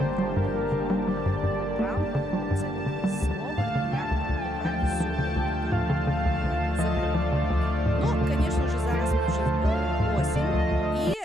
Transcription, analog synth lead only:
0, 0, Header, 1, 2, 480
1, 0, Start_track
1, 0, Tempo, 714286
1, 243, Time_signature, 4, 2, 24, 8
1, 7485, End_track
2, 0, Start_track
2, 0, Title_t, "Analog synth lead"
2, 0, Program_c, 0, 81
2, 0, Note_on_c, 0, 72, 99
2, 241, Note_on_c, 0, 70, 101
2, 251, Note_off_c, 0, 72, 0
2, 719, Note_on_c, 0, 74, 95
2, 730, Note_off_c, 0, 70, 0
2, 1921, Note_off_c, 0, 74, 0
2, 2401, Note_on_c, 0, 77, 101
2, 2625, Note_off_c, 0, 77, 0
2, 2641, Note_on_c, 0, 81, 116
2, 2977, Note_off_c, 0, 81, 0
2, 2977, Note_on_c, 0, 79, 116
2, 3095, Note_off_c, 0, 79, 0
2, 3122, Note_on_c, 0, 79, 109
2, 3842, Note_on_c, 0, 77, 115
2, 3853, Note_off_c, 0, 79, 0
2, 4560, Note_on_c, 0, 75, 93
2, 4570, Note_off_c, 0, 77, 0
2, 4798, Note_on_c, 0, 74, 95
2, 4808, Note_off_c, 0, 75, 0
2, 5760, Note_off_c, 0, 74, 0
2, 6005, Note_on_c, 0, 72, 107
2, 6457, Note_off_c, 0, 72, 0
2, 6484, Note_on_c, 0, 77, 117
2, 6936, Note_off_c, 0, 77, 0
2, 6959, Note_on_c, 0, 75, 111
2, 7441, Note_on_c, 0, 74, 101
2, 7451, Note_off_c, 0, 75, 0
2, 7485, Note_off_c, 0, 74, 0
2, 7485, End_track
0, 0, End_of_file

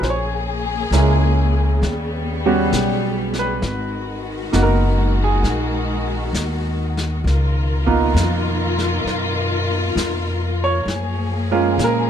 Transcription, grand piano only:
0, 0, Header, 1, 2, 480
1, 0, Start_track
1, 0, Tempo, 906344
1, 12, Time_signature, 4, 2, 24, 8
1, 6407, End_track
2, 0, Start_track
2, 0, Title_t, "Grand piano"
2, 0, Program_c, 0, 0
2, 0, Control_c, 0, 64, 127
2, 19, Control_c, 0, 64, 0
2, 22, Note_on_c, 0, 72, 47
2, 52, Note_off_c, 0, 72, 0
2, 53, Note_on_c, 0, 73, 67
2, 119, Control_c, 0, 64, 127
2, 492, Note_on_c, 0, 58, 48
2, 493, Note_on_c, 0, 56, 59
2, 494, Note_on_c, 0, 61, 45
2, 497, Note_on_c, 0, 64, 54
2, 787, Note_off_c, 0, 56, 0
2, 787, Note_off_c, 0, 58, 0
2, 787, Note_off_c, 0, 61, 0
2, 789, Note_off_c, 0, 64, 0
2, 817, Note_off_c, 0, 73, 0
2, 974, Control_c, 0, 64, 0
2, 1063, Control_c, 0, 64, 127
2, 1302, Note_on_c, 0, 55, 63
2, 1305, Note_on_c, 0, 59, 55
2, 1305, Note_on_c, 0, 61, 55
2, 1305, Note_on_c, 0, 66, 68
2, 1434, Note_off_c, 0, 55, 0
2, 1435, Note_off_c, 0, 61, 0
2, 1436, Note_off_c, 0, 59, 0
2, 1436, Note_off_c, 0, 66, 0
2, 1796, Note_on_c, 0, 71, 67
2, 1932, Control_c, 0, 64, 0
2, 2037, Control_c, 0, 64, 127
2, 2394, Note_off_c, 0, 71, 0
2, 2397, Note_on_c, 0, 58, 55
2, 2401, Note_on_c, 0, 59, 51
2, 2401, Note_on_c, 0, 63, 51
2, 2405, Note_on_c, 0, 66, 63
2, 2449, Note_on_c, 0, 70, 73
2, 2746, Note_off_c, 0, 70, 0
2, 2774, Note_on_c, 0, 68, 77
2, 2900, Note_off_c, 0, 68, 0
2, 3142, Note_off_c, 0, 58, 0
2, 3144, Note_off_c, 0, 59, 0
2, 3144, Note_off_c, 0, 63, 0
2, 3146, Note_off_c, 0, 66, 0
2, 3847, Control_c, 0, 64, 0
2, 3930, Control_c, 0, 64, 127
2, 4165, Note_on_c, 0, 58, 59
2, 4166, Note_on_c, 0, 65, 59
2, 4167, Note_on_c, 0, 59, 50
2, 4170, Note_on_c, 0, 63, 56
2, 4769, Note_off_c, 0, 58, 0
2, 4769, Note_off_c, 0, 65, 0
2, 4770, Note_off_c, 0, 59, 0
2, 4771, Note_off_c, 0, 63, 0
2, 5634, Note_on_c, 0, 73, 81
2, 5773, Control_c, 0, 64, 0
2, 5881, Control_c, 0, 64, 127
2, 6098, Note_on_c, 0, 56, 63
2, 6100, Note_on_c, 0, 65, 75
2, 6101, Note_on_c, 0, 58, 51
2, 6101, Note_on_c, 0, 61, 60
2, 6236, Note_off_c, 0, 73, 0
2, 6271, Note_on_c, 0, 70, 76
2, 6407, Note_off_c, 0, 56, 0
2, 6407, Note_off_c, 0, 58, 0
2, 6407, Note_off_c, 0, 61, 0
2, 6407, Note_off_c, 0, 65, 0
2, 6407, Note_off_c, 0, 70, 0
2, 6407, End_track
0, 0, End_of_file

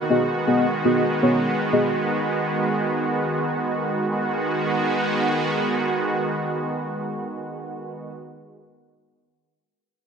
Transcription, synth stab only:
0, 0, Header, 1, 2, 480
1, 0, Start_track
1, 0, Key_signature, 5, "minor"
1, 0, Tempo, 500000
1, 9660, End_track
2, 0, Start_track
2, 0, Title_t, "Synth stab"
2, 0, Program_c, 0, 62
2, 93, Note_on_c, 0, 59, 93
2, 95, Note_on_c, 0, 66, 84
2, 96, Note_on_c, 0, 68, 84
2, 98, Note_on_c, 0, 75, 100
2, 279, Note_off_c, 0, 59, 0
2, 280, Note_off_c, 0, 66, 0
2, 281, Note_off_c, 0, 68, 0
2, 282, Note_off_c, 0, 75, 0
2, 453, Note_on_c, 0, 59, 91
2, 455, Note_on_c, 0, 66, 87
2, 457, Note_on_c, 0, 68, 81
2, 458, Note_on_c, 0, 75, 105
2, 639, Note_off_c, 0, 59, 0
2, 640, Note_off_c, 0, 66, 0
2, 641, Note_off_c, 0, 68, 0
2, 642, Note_off_c, 0, 75, 0
2, 814, Note_on_c, 0, 59, 88
2, 815, Note_on_c, 0, 66, 81
2, 817, Note_on_c, 0, 68, 85
2, 819, Note_on_c, 0, 75, 95
2, 999, Note_off_c, 0, 59, 0
2, 1000, Note_off_c, 0, 66, 0
2, 1001, Note_off_c, 0, 68, 0
2, 1002, Note_off_c, 0, 75, 0
2, 1175, Note_on_c, 0, 59, 92
2, 1176, Note_on_c, 0, 66, 82
2, 1178, Note_on_c, 0, 68, 80
2, 1180, Note_on_c, 0, 73, 100
2, 1421, Note_off_c, 0, 59, 0
2, 1422, Note_off_c, 0, 66, 0
2, 1423, Note_off_c, 0, 68, 0
2, 1424, Note_off_c, 0, 73, 0
2, 1654, Note_on_c, 0, 59, 87
2, 1655, Note_on_c, 0, 66, 74
2, 1657, Note_on_c, 0, 68, 79
2, 1659, Note_on_c, 0, 75, 97
2, 1839, Note_off_c, 0, 59, 0
2, 1840, Note_off_c, 0, 66, 0
2, 1841, Note_off_c, 0, 68, 0
2, 1842, Note_off_c, 0, 75, 0
2, 9660, End_track
0, 0, End_of_file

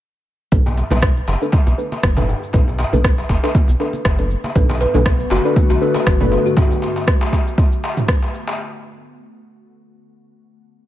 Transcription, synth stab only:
0, 0, Header, 1, 2, 480
1, 0, Start_track
1, 0, Key_signature, 2, "minor"
1, 0, Tempo, 504202
1, 496, Time_signature, 4, 2, 24, 8
1, 10349, End_track
2, 0, Start_track
2, 0, Title_t, "Synth stab"
2, 0, Program_c, 0, 62
2, 495, Note_on_c, 0, 62, 84
2, 495, Note_on_c, 0, 69, 76
2, 495, Note_on_c, 0, 71, 92
2, 836, Note_off_c, 0, 62, 0
2, 836, Note_off_c, 0, 69, 0
2, 836, Note_off_c, 0, 71, 0
2, 868, Note_on_c, 0, 62, 88
2, 868, Note_on_c, 0, 69, 80
2, 868, Note_on_c, 0, 71, 96
2, 926, Note_off_c, 0, 62, 0
2, 926, Note_off_c, 0, 69, 0
2, 926, Note_off_c, 0, 71, 0
2, 1348, Note_on_c, 0, 62, 94
2, 1348, Note_on_c, 0, 69, 85
2, 1348, Note_on_c, 0, 71, 102
2, 1441, Note_off_c, 0, 62, 0
2, 1441, Note_off_c, 0, 69, 0
2, 1441, Note_off_c, 0, 71, 0
2, 1695, Note_on_c, 0, 69, 77
2, 1695, Note_on_c, 0, 71, 96
2, 1696, Note_on_c, 0, 62, 85
2, 2037, Note_off_c, 0, 62, 0
2, 2037, Note_off_c, 0, 69, 0
2, 2037, Note_off_c, 0, 71, 0
2, 2068, Note_on_c, 0, 62, 79
2, 2068, Note_on_c, 0, 69, 73
2, 2068, Note_on_c, 0, 71, 90
2, 2390, Note_off_c, 0, 62, 0
2, 2390, Note_off_c, 0, 69, 0
2, 2390, Note_off_c, 0, 71, 0
2, 2416, Note_on_c, 0, 62, 83
2, 2416, Note_on_c, 0, 69, 75
2, 2417, Note_on_c, 0, 71, 90
2, 2757, Note_off_c, 0, 62, 0
2, 2757, Note_off_c, 0, 69, 0
2, 2757, Note_off_c, 0, 71, 0
2, 2789, Note_on_c, 0, 62, 91
2, 2789, Note_on_c, 0, 69, 79
2, 2789, Note_on_c, 0, 71, 99
2, 2846, Note_off_c, 0, 71, 0
2, 2847, Note_off_c, 0, 62, 0
2, 2847, Note_off_c, 0, 69, 0
2, 3268, Note_on_c, 0, 69, 87
2, 3269, Note_on_c, 0, 62, 98
2, 3269, Note_on_c, 0, 71, 103
2, 3361, Note_off_c, 0, 62, 0
2, 3361, Note_off_c, 0, 69, 0
2, 3361, Note_off_c, 0, 71, 0
2, 3615, Note_on_c, 0, 62, 88
2, 3615, Note_on_c, 0, 69, 79
2, 3616, Note_on_c, 0, 71, 94
2, 3957, Note_off_c, 0, 62, 0
2, 3957, Note_off_c, 0, 69, 0
2, 3957, Note_off_c, 0, 71, 0
2, 3988, Note_on_c, 0, 62, 81
2, 3988, Note_on_c, 0, 69, 75
2, 3988, Note_on_c, 0, 71, 90
2, 4310, Note_off_c, 0, 62, 0
2, 4310, Note_off_c, 0, 69, 0
2, 4310, Note_off_c, 0, 71, 0
2, 4336, Note_on_c, 0, 62, 85
2, 4336, Note_on_c, 0, 71, 94
2, 4337, Note_on_c, 0, 69, 77
2, 4677, Note_off_c, 0, 62, 0
2, 4677, Note_off_c, 0, 69, 0
2, 4677, Note_off_c, 0, 71, 0
2, 4708, Note_on_c, 0, 69, 77
2, 4709, Note_on_c, 0, 62, 88
2, 4709, Note_on_c, 0, 71, 99
2, 4766, Note_off_c, 0, 62, 0
2, 4766, Note_off_c, 0, 69, 0
2, 4767, Note_off_c, 0, 71, 0
2, 5189, Note_on_c, 0, 62, 95
2, 5189, Note_on_c, 0, 69, 86
2, 5189, Note_on_c, 0, 71, 104
2, 5281, Note_off_c, 0, 62, 0
2, 5281, Note_off_c, 0, 69, 0
2, 5281, Note_off_c, 0, 71, 0
2, 5535, Note_on_c, 0, 62, 88
2, 5535, Note_on_c, 0, 69, 81
2, 5535, Note_on_c, 0, 71, 94
2, 5876, Note_off_c, 0, 62, 0
2, 5876, Note_off_c, 0, 71, 0
2, 5877, Note_off_c, 0, 69, 0
2, 5908, Note_on_c, 0, 62, 84
2, 5908, Note_on_c, 0, 69, 75
2, 5908, Note_on_c, 0, 71, 94
2, 6230, Note_off_c, 0, 62, 0
2, 6230, Note_off_c, 0, 69, 0
2, 6230, Note_off_c, 0, 71, 0
2, 10349, End_track
0, 0, End_of_file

